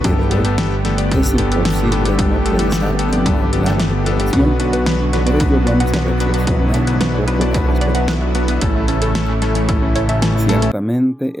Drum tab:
HH |x-xxx-xxx-xxx-xx|x-xxx-xxx-xxx-xx|x-xxx-xxx-xxx-xx|x-xxx-xxx-xxx-xx|
SD |----o-o-----o---|----o------oo---|----o-o-----o---|----o-------o---|
BD |o-------o-------|o-------o-------|o-------o-------|o-------o-------|

HH |x-xxx-xxx-xxx-xx|
SD |----o-o-----o---|
BD |o-------o-------|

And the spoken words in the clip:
día de hoy, es imposible no pensar y no hablar de oración, y por ello vamos a reflexionar un poco al respecto. Ciertamente